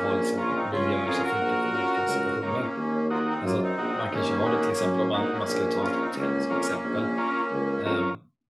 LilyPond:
<<
  \new Staff \with { instrumentName = "Transistor combo organ" } { \time 4/4 \key bes \minor \tempo 4 = 176 r4 <des' f' bes'>8 r4. <des' f' bes'>8 r8 | r4 <des' f' bes'>8 r4. <des' f' bes'>8 r8 | r4 <ees' ges' bes'>8 r4. <ees' ges' bes'>8 r8 | r4 <ees' ges' bes'>8 r4. <ees' ges' bes'>8 r8 |
r4 <des' f' bes'>8 r4. <des' f' bes'>8 r8 | r4 <des' f' bes'>8 r4. <des' f' bes'>8 r8 | }
  \new Staff \with { instrumentName = "Accordion" } { \time 4/4 \key bes \minor <bes des'>4 <des' f'>8 <c' ees'>8 <des' f'>4 <f' aes'>8 <ges' bes'>8~ | <ges' bes'>2. <bes ees'>8 <bes des'>8~ | <bes des'>4 <bes f'>8 <c' ees'>8 <bes f'>8 <c' ees'>4. | <bes des'>2. <bes ees'>8 <bes des'>8~ |
<bes des'>4 <des' f'>8 <c' ees'>8 <bes des'>2~ | <bes des'>2. r4 | }
  \new Staff \with { instrumentName = "Tuba" } { \clef bass \time 4/4 \key bes \minor bes,,2 des,4 f,8 r8 | bes,,4 r4 des,4 des,8 r8 | ees,2 ges,4 bes,,8 r8 | ees,2 ges,4 bes,,8 r8 |
bes,,2 des,4 f,8 r8 | bes,,4 r4 des,4 f,8 r8 | }
>>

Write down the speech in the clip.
har liksom miljöer som funkar för olika situationer. Alltså man kanske har då till exempel om man, om man skulle ta ett hotell som exempel um,